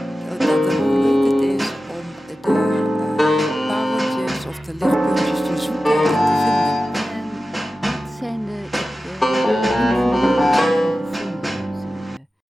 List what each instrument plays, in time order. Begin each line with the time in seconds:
Already playing: upright bass A#1, grand piano F3 A#3 C4 C#4 G#4
0.40 grand piano C4 D#4 A#4, snare
0.47 baritone saxophone D#3
0.69 upright bass F1, brush sweep, snare
0.78 baritone saxophone C#3
1.59 snare, hi-hat pedal
2.44 grand piano G3 A3
2.49 upright bass A1, grand piano C4 D#4, brush sweep
2.55 grand piano A4
3.19 baritone saxophone D#3
3.38 snare, hi-hat pedal
3.48 baritone saxophone C3
3.98 snare
4.27 upright bass D2, brush sweep, snare
4.82 grand piano F#3 C4
4.87 grand piano D4 D#4
4.93 grand piano A4
5.16 snare, hi-hat pedal
5.85 baritone saxophone D#3
6.04 upright bass G1, grand piano G3 A#3 D4 F4 A4, brush sweep, snare
6.14 baritone saxophone D3
6.94 snare, hi-hat pedal
7.53 snare
7.83 upright bass D2, brush sweep, snare
8.73 snare, hi-hat pedal
9.22 baritone saxophone C3
9.33 muted upright bass stroke, snare
9.45 baritone saxophone A2
9.62 upright bass C2, brush sweep, snare
9.71 baritone saxophone A#2
9.92 baritone saxophone B2
10.12 baritone saxophone C3
10.22 grand piano G3 C4 D4 E4 A#4
10.38 baritone saxophone D3
10.52 upright bass A#1, snare, hi-hat pedal
10.58 baritone saxophone E3
11.13 snare
11.43 upright bass G1, brush sweep, snare